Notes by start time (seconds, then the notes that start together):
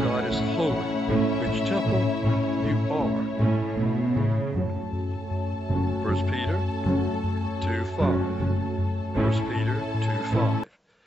Already playing: A2 A3 C#4 E4 C#5 F#5
0.32 A1 A2 A3
0.70 A1 A2 E3 A3
1.08 A1 A2 A3 C#4 E5
1.47 A1 A2 A3
1.85 A1 A2 E3 A3
2.23 A1 A2 A3 C#4 C#5
2.62 A1 A2 A3
3.00 A1 A2 E3 A3
3.39 A1 A2 A3 C#4
3.77 A1 B2 A3
4.15 A1 A2 C#3 E3 A3
4.54 F#1 F#2 A3 C#4 F#4 A4 C#5 A5
4.93 F#2
5.31 F#2
5.69 F#1 F#2 C#4 F#4
6.08 F#1 F#2 C#4 F#4
6.46 F#2
6.85 F#1 F#2 C#4 F#4
7.24 F#2
7.63 F#2
8.01 F#1 F#2 C#4 F#4
8.39 F#1 F#2 C#4 F#4
8.78 F#2
9.16 A1 A2 A3 C#4 E4 A4 C#5 A5
9.56 A2
9.94 A2
10.31 A1 A2 C#4 E4